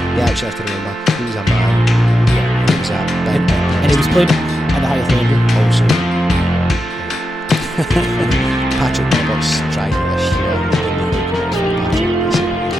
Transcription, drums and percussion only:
0.27 kick loud
0.27 ride medium
0.47 tambourine soft
0.67 ride medium
0.67 tambourine medium
0.87 tambourine soft
1.06 snare loud
1.06 ride loud
1.06 tambourine medium
1.27 tambourine medium
1.47 kick loud
1.47 ride medium
1.68 tambourine soft
1.87 ride medium
2.08 tambourine soft
2.27 kick loud
2.27 ride medium
2.27 tambourine medium
2.68 snare loud
2.68 ride loud
2.68 tambourine medium
2.88 tambourine soft
3.08 ride medium
3.08 tambourine medium
3.48 kick loud
3.48 ride medium
3.68 snare soft
3.68 tambourine soft
3.88 kick loud
3.88 ride medium
3.88 tambourine medium
4.09 snare soft
4.09 tambourine soft
4.28 snare loud
4.28 ride loud
4.28 tambourine medium
4.49 tambourine medium
4.69 kick loud
4.69 ride medium
4.89 tambourine soft
5.09 kick loud
5.09 ride medium
5.29 tambourine soft
5.49 ride medium
5.49 tambourine medium
5.89 snare loud
5.89 ride loud
5.89 tambourine loud
6.11 tambourine soft
6.30 kick loud
6.30 ride medium
6.30 tambourine medium
6.70 kick loud
6.70 ride loud
6.70 tambourine soft
6.90 tambourine soft
7.10 ride medium
7.10 tambourine medium
7.49 snare loud
7.49 ride loud
7.49 tambourine loud
7.91 kick loud
7.91 ride medium
7.91 tambourine soft
8.30 kick medium
8.30 ride loud
8.30 tambourine soft
8.71 ride medium
8.71 tambourine medium
8.90 tambourine soft
9.11 snare loud
9.11 ride loud
9.11 tambourine medium
9.31 tambourine soft
9.51 ride medium
9.51 tambourine medium
9.70 tambourine soft
9.92 kick loud
9.92 closed hi-hat medium
10.32 kick medium
10.32 closed hi-hat medium
10.72 snare loud
10.72 closed hi-hat medium
11.12 kick medium
11.12 closed hi-hat soft
11.33 snare soft
11.52 closed hi-hat medium
11.92 kick medium
11.92 closed hi-hat medium
12.33 snare loud
12.33 closed hi-hat medium
12.73 closed hi-hat medium

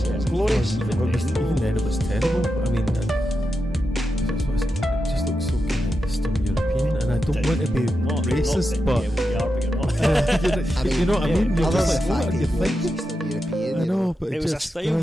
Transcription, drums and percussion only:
0.05 closed hi-hat medium
0.27 kick loud
0.27 closed hi-hat medium
0.49 snare loud
0.49 closed hi-hat medium
0.70 closed hi-hat medium
0.81 cross-stick medium
0.92 closed hi-hat medium
1.14 cross-stick loud
1.14 closed hi-hat soft
1.21 closed hi-hat medium
1.28 closed hi-hat medium
1.35 kick loud
1.35 closed hi-hat medium
1.57 kick medium
1.57 closed hi-hat medium
1.79 closed hi-hat medium
2.01 kick loud
2.01 open hi-hat medium
2.22 snare loud
2.22 closed hi-hat medium
2.44 kick medium
2.44 closed hi-hat medium
2.66 closed hi-hat medium
2.77 cross-stick medium
2.88 kick loud
2.88 closed hi-hat soft
2.95 closed hi-hat medium
3.02 closed hi-hat medium
3.09 kick loud
3.09 closed hi-hat medium
3.31 closed hi-hat medium
3.53 closed hi-hat medium
3.75 kick loud
3.75 closed hi-hat medium
3.96 snare loud
3.96 closed hi-hat medium
4.18 closed hi-hat medium
4.29 cross-stick medium
4.40 closed hi-hat medium
4.62 cross-stick loud
4.62 closed hi-hat soft
4.69 closed hi-hat medium
4.76 closed hi-hat medium
4.83 kick loud
4.83 closed hi-hat medium
5.05 closed hi-hat medium
5.27 closed hi-hat medium
5.49 kick loud
5.49 open hi-hat medium
5.70 snare loud
5.70 closed hi-hat medium
5.92 kick medium
5.92 closed hi-hat medium
6.03 cross-stick medium
6.14 closed hi-hat medium
6.25 cross-stick medium
6.36 kick loud
6.36 closed hi-hat soft
6.46 closed hi-hat medium
6.57 kick loud
6.57 closed hi-hat medium
6.79 closed hi-hat medium
7.01 closed hi-hat medium
7.23 kick loud
7.23 closed hi-hat medium
7.44 snare loud
7.44 closed hi-hat medium
7.66 closed hi-hat medium
7.77 cross-stick medium
7.88 closed hi-hat medium
8.09 cross-stick medium
8.09 closed hi-hat soft
8.17 closed hi-hat medium
8.24 closed hi-hat medium
8.31 kick loud
8.31 closed hi-hat medium
8.53 kick medium
8.53 closed hi-hat medium
8.75 closed hi-hat medium
8.96 kick loud
8.96 open hi-hat medium
9.18 snare loud
9.18 closed hi-hat medium
9.40 kick medium
9.40 closed hi-hat medium
9.62 closed hi-hat medium
9.73 cross-stick medium
9.83 kick loud
9.83 closed hi-hat soft
9.90 closed hi-hat medium
9.98 closed hi-hat medium
10.05 kick loud
10.05 closed hi-hat medium
10.27 closed hi-hat medium
10.48 closed hi-hat medium
10.70 kick loud
10.70 closed hi-hat medium
10.92 snare loud
10.92 closed hi-hat medium
11.13 closed hi-hat medium
11.25 cross-stick medium
11.35 closed hi-hat medium
11.57 cross-stick medium
11.57 closed hi-hat soft
11.64 closed hi-hat medium
11.72 closed hi-hat medium
11.79 kick loud
11.79 closed hi-hat medium
12.01 closed hi-hat medium
12.22 closed hi-hat medium
12.44 kick loud
12.44 open hi-hat medium
12.66 snare loud
12.66 closed hi-hat medium
12.88 closed hi-hat medium
12.99 cross-stick medium
13.10 closed hi-hat medium
13.21 cross-stick medium
13.31 closed hi-hat soft
13.42 closed hi-hat medium

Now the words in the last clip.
Yeah, It was glorious. Even, was- then, though, even then, it was terrible. I mean, that's what it, it just looks so kind of Eastern European, and I don't did. want to be not racist, not, but yeah, well, you are, but you're not. I mean you know what I mean. You're other just like, the what are you was thinking? Eastern European I you know, but it was a style God.